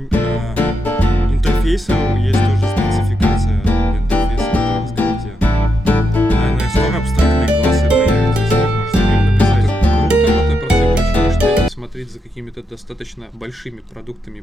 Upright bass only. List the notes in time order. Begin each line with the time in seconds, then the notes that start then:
0.11 A#1
0.99 F1
1.88 G1
2.76 G1
3.20 F1
3.64 E1
4.53 A#1
5.41 A1
5.85 A1
6.29 A#1
6.74 C2
7.17 D2
8.05 A1
8.93 G1
9.81 D2
10.70 E1
11.57 B1